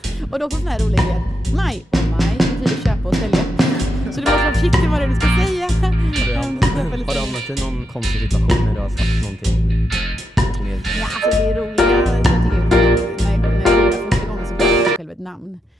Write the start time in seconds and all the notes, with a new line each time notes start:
0.04 F1, closed hi-hat
0.51 G1, closed hi-hat
0.78 A1, closed hi-hat
0.97 A1, kick, cross-stick, closed hi-hat
1.25 G1
1.45 A1, closed hi-hat
1.72 closed hi-hat
1.93 A1, snare
2.19 snare
2.40 F1, snare
2.66 snare
2.86 G1, kick
3.12 snare
3.33 F1, snare
3.59 snare
3.80 G1, closed hi-hat
4.05 G2 D3
4.26 G1 G3 A#3 F4 G4 A#4 D5, closed hi-hat
4.53 A1 G2 D3, closed hi-hat
4.73 A#1, kick, cross-stick, closed hi-hat
5.00 A1 G2 D3
5.20 A#1 G3 A#3 F4 G4 A#4 D5, closed hi-hat
5.46 G2 D3, closed hi-hat
5.69 A1, closed hi-hat
5.93 muted clean electric guitar stroke
6.13 G1 G3 A#3 F4 G4 A#4 D5, closed hi-hat
6.43 closed hi-hat
6.62 F1, kick, cross-stick, closed hi-hat
7.08 F4 G4 A#4 D5, open hi-hat
7.34 F4 A#4 D5, closed hi-hat
7.57 F1, closed hi-hat
8.02 G1 D#4 F4 A4 D#5, closed hi-hat
8.31 A1, closed hi-hat
8.50 A1, kick, cross-stick, closed hi-hat
8.78 G1
8.96 A1 D#4 F4 A4 D#5, open hi-hat
9.23 closed hi-hat
9.44 A1, closed hi-hat
9.71 muted clean electric guitar stroke
9.90 F1 D#4 F4 A4 D#5, closed hi-hat
10.18 closed hi-hat
10.37 G1, kick, cross-stick, closed hi-hat
10.84 F1 D#4 F4 A4 D#5, open hi-hat
11.10 F4 A4 D#5, closed hi-hat
11.31 G1, closed hi-hat
11.78 G1 F4 G4 A#4 D5, closed hi-hat
12.05 A1, closed hi-hat
12.24 A#1, kick, cross-stick, closed hi-hat
12.52 A1
12.71 A#1 F4 G4 A#4 D5, closed hi-hat
12.97 closed hi-hat
13.19 A1, closed hi-hat
13.44 muted clean electric guitar stroke
13.65 G1 F4 G4 A#4 D5, closed hi-hat
13.92 closed hi-hat
14.12 F1, kick, cross-stick, closed hi-hat
14.59 F4 G4 A#4 D5, open hi-hat
14.85 F4 A#4 D5, cross-stick, closed hi-hat